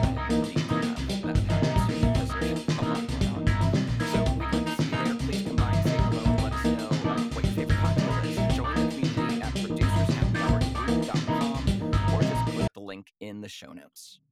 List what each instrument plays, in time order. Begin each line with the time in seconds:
0.03 fingered electric bass C2, reed electric piano C3, clean electric guitar C4, kick, closed hi-hat
0.17 clean electric guitar E4 A#4 D#5, muted clean electric guitar stroke
0.29 reed electric piano E3 A#3 D#4, clean electric guitar A#3, muted clean electric guitar stroke, closed hi-hat
0.42 reed electric piano A#3 D#4, muted clean electric guitar stroke, closed hi-hat
0.55 muted clean electric guitar stroke, muted fingered electric bass stroke, snare
0.69 fingered electric bass C3, reed electric piano E3 A#3 D#4, clean electric guitar E4 A#4 D#5, closed hi-hat
0.82 clean electric guitar A#3, muted clean electric guitar stroke, closed hi-hat
0.96 fingered electric bass C2, reed electric piano C3, muted clean electric guitar stroke, snare, closed hi-hat
1.08 clean electric guitar G3, muted clean electric guitar stroke, closed hi-hat
1.23 reed electric piano E3 A#3 D#4, muted clean electric guitar stroke, muted fingered electric bass stroke
1.35 fingered electric bass G1, muted clean electric guitar stroke, kick, closed hi-hat
1.49 reed electric piano C3, clean electric guitar E3 E4 A#4 D#5, snare, closed hi-hat
1.61 reed electric piano C3, clean electric guitar E4 A#4 D#5, snare
1.76 fingered electric bass A#1, clean electric guitar G3, kick, snare, closed hi-hat
1.88 reed electric piano E3 A#3 D#4, muted clean electric guitar stroke, snare, open hi-hat
2.03 fingered electric bass A#1, clean electric guitar A#3 E4 A#4 E5, reed electric piano A#3 D#4, kick, closed hi-hat
2.15 fingered electric bass C2, reed electric piano C3, clean electric guitar C4, muted clean electric guitar stroke, kick, closed hi-hat
2.30 clean electric guitar E4 A#4 D#5, muted clean electric guitar stroke
2.41 reed electric piano E3 A#3 D#4, clean electric guitar A#3, muted clean electric guitar stroke, closed hi-hat
2.55 reed electric piano A#3 D#4, muted clean electric guitar stroke, closed hi-hat
2.68 muted clean electric guitar stroke, muted fingered electric bass stroke, snare
2.82 fingered electric bass C3, reed electric piano E3 A#3 D#4, clean electric guitar E4 A#4 D#5, closed hi-hat
2.94 clean electric guitar A#3, muted clean electric guitar stroke, closed hi-hat
3.08 fingered electric bass C2, reed electric piano C3, muted clean electric guitar stroke, snare, closed hi-hat
3.21 clean electric guitar G3, kick, closed hi-hat
3.35 reed electric piano E3 A#3 D#4, muted clean electric guitar stroke, muted fingered electric bass stroke
3.47 fingered electric bass G1, clean electric guitar E4 A#4 D#5, muted clean electric guitar stroke, kick, closed hi-hat
3.61 reed electric piano C3, clean electric guitar E3, muted clean electric guitar stroke, snare, closed hi-hat
3.73 reed electric piano C3, clean electric guitar G3, muted clean electric guitar stroke, snare
3.87 fingered electric bass A#1, muted clean electric guitar stroke, snare, closed hi-hat
4.00 reed electric piano E3 A#3 D#4, clean electric guitar E4 A#4 D#5, open hi-hat
4.14 fingered electric bass A#1, clean electric guitar G3 E4 A#4 E5, reed electric piano A#3 D#4, closed hi-hat
4.26 fingered electric bass C2, reed electric piano C3, clean electric guitar C4, muted clean electric guitar stroke, kick, closed hi-hat
4.40 clean electric guitar E4 A#4 D#5, muted clean electric guitar stroke
4.53 reed electric piano E3 A#3 D#4, clean electric guitar A#3, muted clean electric guitar stroke, closed hi-hat
4.66 reed electric piano A#3 D#4, baritone saxophone D#4, muted clean electric guitar stroke, closed hi-hat
4.79 muted clean electric guitar stroke, muted fingered electric bass stroke, snare
4.92 fingered electric bass C3, reed electric piano E3 A#3 D#4, baritone saxophone D#4, clean electric guitar E4 A#4 D#5
5.05 clean electric guitar A#3, muted clean electric guitar stroke, closed hi-hat
5.19 fingered electric bass C2, reed electric piano C3, muted clean electric guitar stroke, snare, closed hi-hat
5.33 clean electric guitar G3, closed hi-hat
5.45 reed electric piano E3 A#3 D#4, muted clean electric guitar stroke, muted fingered electric bass stroke, closed hi-hat
5.58 fingered electric bass G1, clean electric guitar E4 A#4 D#5, muted clean electric guitar stroke, kick, closed hi-hat
5.72 reed electric piano C3, clean electric guitar E3, muted clean electric guitar stroke, snare, closed hi-hat
5.84 reed electric piano C3, clean electric guitar E4 A#4 D#5, snare
5.99 fingered electric bass A#1, clean electric guitar G3, kick, snare, closed hi-hat
6.11 reed electric piano E3 A#3 D#4, muted clean electric guitar stroke, open hi-hat
6.25 fingered electric bass A#1, clean electric guitar A#3 E4 A#4 E5, reed electric piano A#3 D#4, kick, closed hi-hat
6.37 fingered electric bass C2, reed electric piano C3, clean electric guitar C4, muted clean electric guitar stroke, kick, closed hi-hat
6.51 clean electric guitar E4 A#4 D#5, muted clean electric guitar stroke, closed hi-hat
6.64 reed electric piano E3 A#3 D#4, clean electric guitar A#3, muted clean electric guitar stroke, closed hi-hat
6.78 reed electric piano A#3 D#4, muted clean electric guitar stroke, closed hi-hat
6.90 muted fingered electric bass stroke, muted clean electric guitar stroke, snare
7.04 fingered electric bass C3, reed electric piano E3 A#3 D#4, clean electric guitar E4 A#4 D#5
7.17 clean electric guitar A#3, muted clean electric guitar stroke, closed hi-hat
7.31 fingered electric bass C2, reed electric piano C3, muted clean electric guitar stroke, snare, closed hi-hat
7.44 clean electric guitar G3, kick, closed hi-hat
7.57 reed electric piano E3 A#3 D#4, muted clean electric guitar stroke, muted fingered electric bass stroke, closed hi-hat
7.70 fingered electric bass G1, clean electric guitar E4 A#4 D#5, muted clean electric guitar stroke, kick, closed hi-hat
7.84 reed electric piano C3, clean electric guitar E3, muted clean electric guitar stroke, snare, closed hi-hat
7.96 reed electric piano C3, clean electric guitar G3 E4 A#4 D#5, snare
8.10 fingered electric bass A#1, muted clean electric guitar stroke, snare, closed hi-hat
8.23 reed electric piano E3 A#3 D#4, muted clean electric guitar stroke, open hi-hat
8.37 fingered electric bass A#1, clean electric guitar G3 E4 A#4 E5, closed hi-hat
8.50 fingered electric bass C2, reed electric piano C3, clean electric guitar C4, muted clean electric guitar stroke, kick, closed hi-hat
8.64 clean electric guitar E4 A#4 D#5, muted clean electric guitar stroke
8.75 reed electric piano E3 A#3 D#4, clean electric guitar A#3, muted clean electric guitar stroke, closed hi-hat
8.90 muted clean electric guitar stroke, closed hi-hat
9.03 muted fingered electric bass stroke, muted clean electric guitar stroke, snare
9.17 fingered electric bass C3, reed electric piano E3 A#3 D#4, clean electric guitar E4 A#4 D#5, closed hi-hat
9.29 clean electric guitar A#3, muted clean electric guitar stroke, closed hi-hat
9.43 fingered electric bass C2, reed electric piano C3, muted clean electric guitar stroke, snare, closed hi-hat
9.55 clean electric guitar G3, closed hi-hat
9.69 reed electric piano E3 A#3 D#4, muted fingered electric bass stroke, muted clean electric guitar stroke
9.81 fingered electric bass G1, clean electric guitar E4 A#4 D#5, muted clean electric guitar stroke, kick, closed hi-hat
9.96 reed electric piano C3, clean electric guitar E3, muted clean electric guitar stroke, snare, closed hi-hat
10.08 reed electric piano C3, muted fingered electric bass stroke, snare
10.22 fingered electric bass A#1, clean electric guitar G3, muted clean electric guitar stroke, kick, snare, closed hi-hat
10.34 reed electric piano E3 A#3 D#4, clean electric guitar E4 A#4 D#5, muted clean electric guitar stroke, snare, open hi-hat
10.49 fingered electric bass A#1, clean electric guitar A#3, reed electric piano A#3 D#4, muted clean electric guitar stroke, kick, closed hi-hat
10.61 fingered electric bass C2, reed electric piano C3, clean electric guitar C4, muted clean electric guitar stroke, kick, closed hi-hat
10.75 clean electric guitar E4 A#4 D#5, muted clean electric guitar stroke, closed hi-hat
10.88 reed electric piano E3 A#3 D#4, clean electric guitar A#3, muted clean electric guitar stroke, closed hi-hat
11.01 reed electric piano A#3 D#4, muted clean electric guitar stroke, closed hi-hat
11.14 muted clean electric guitar stroke, muted fingered electric bass stroke, snare
11.28 fingered electric bass C3, reed electric piano E3 A#3 D#4, clean electric guitar E4 A#4 D#5
11.40 clean electric guitar A#3, muted clean electric guitar stroke, closed hi-hat
11.54 fingered electric bass C2, reed electric piano C3, muted clean electric guitar stroke, snare, closed hi-hat
11.67 clean electric guitar G3, kick, closed hi-hat
11.81 reed electric piano E3 A#3 D#4, muted clean electric guitar stroke, muted fingered electric bass stroke
11.93 fingered electric bass G1, clean electric guitar E4 A#4 D#5, muted clean electric guitar stroke, kick, closed hi-hat
12.07 reed electric piano C3, clean electric guitar E3, muted clean electric guitar stroke, snare, closed hi-hat
12.19 reed electric piano C3, clean electric guitar G3 E4 A#4 D#5, snare
12.34 fingered electric bass A#1, muted clean electric guitar stroke, snare
12.46 reed electric piano E3 A#3 D#4, muted clean electric guitar stroke, open hi-hat
12.60 fingered electric bass A#1, clean electric guitar G3 E4 A#4 E5, reed electric piano A#3 D#4, closed hi-hat